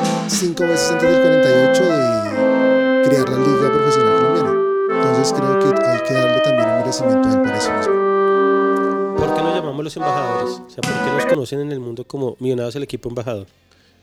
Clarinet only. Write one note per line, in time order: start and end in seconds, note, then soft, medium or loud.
0.61 1.05 B4 loud
1.03 1.89 C5 loud
1.89 2.27 E5 loud
2.25 2.33 D#5 medium
2.31 3.19 C5 loud
3.17 3.26 G4 loud
3.24 3.33 A4 medium
3.32 3.63 G4 loud
3.61 4.47 A4 loud
4.45 4.88 G4 medium
4.89 5.24 A4 loud
5.24 5.32 A4 medium
5.31 5.74 G4 loud
5.72 5.95 E5 loud
5.94 6.15 D#5 loud
6.15 6.60 D#5 loud
6.58 6.80 E5 loud
7.01 7.41 C5 medium
7.44 7.67 B4 loud
7.66 7.88 A4 medium
7.86 9.56 G4 loud
10.87 11.20 B4 loud
11.19 11.29 D#5 medium
11.27 11.35 C5 loud